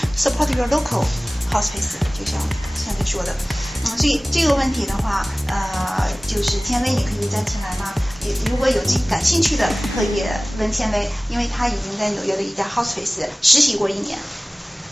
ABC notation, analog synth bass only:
X:1
M:4/4
L:1/16
Q:"Swing 16ths" 1/4=121
K:Gphr
V:1 name="Analog synth bass" clef=bass
B,,, z B,,,4- B,,, B,,3 B,,,2 B,, z D,, z | D,, z D,,4- D,, D,,,4- D,,, z2 C,, z | D,, z D,,4- D,, D,,,3 D,,2 D,,, z D,, z | G,,, z G,,,4- G,,, G,,4- G,, z2 F,,, z |
G,,, z G,,,4- G,,, G,,3 D,, G,, G,,,4 | F,,,16 |]